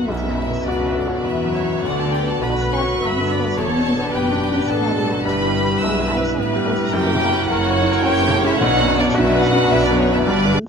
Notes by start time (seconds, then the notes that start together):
0.05 B1 B2 B3 E4 F#4 E5
0.29 F#2
0.47 B3
0.65 C#2 C#3 D4 F#4 B4 D5
0.88 B4 E5
0.96 A4 D5
1.07 F#4 C#5
1.16 D5
1.24 E2 E3 B3 E4 B4 E5
1.44 F#2
1.54 C#5
1.65 B3
1.83 D2 D3 F#4 D5 F#5
1.98 A4 A5
2.03 D3
2.13 G4 G5
2.23 B3
2.28 A4 A5
2.41 B1 B2 F#4 B4 B5
2.61 B4
2.72 C#5 C#6
2.81 F#4
2.99 G1 G2 B3 B4 E5 B5
3.20 D3
3.31 D5
3.39 B3
3.57 E1 E2 B3 D4 A4 C#5 A5
3.77 B2
3.95 B3
4.11 F#1 F#2 G4 B4 G5
4.31 D4
4.51 B4
4.69 A1 A2 B3 A4 A5
4.87 B2
5.07 B3
5.24 G1 G2 E4 G4 B4 B5
5.42 G3
5.62 B3
5.80 B1 B2 B4 E5 E6
5.99 E4
6.17 B4
6.38 A1 A2 B3 B4
6.56 G3
6.74 B3
6.86 A#5
6.92 F#1 F#2 A#3 E4 G4 A#4 G5
7.14 C#3
7.21 B4
7.33 C#4
7.48 F#1 F#2 A#4 C#5 F#5
7.52 F#4
7.70 C#5
7.91 A#4
8.04 F#1 F#2 G4 G5
8.09 C#4
8.28 C#3
8.44 C#4 E4 E5
8.59 B1 B2 B3 D4 F#4 F#5
8.80 F#2
8.98 B3 D4 D5
9.14 B1 B2 E4 F#4 B4 E5
9.35 B4
9.42 F#4 F#5
9.52 F#4
9.71 B1 B2 B3 E4 E5
9.85 D4 D5
9.91 F#2
9.98 C#4 C#5
10.09 B3 E5
10.13 E4
10.24 G1 G2 D4 B4 D5
10.45 B3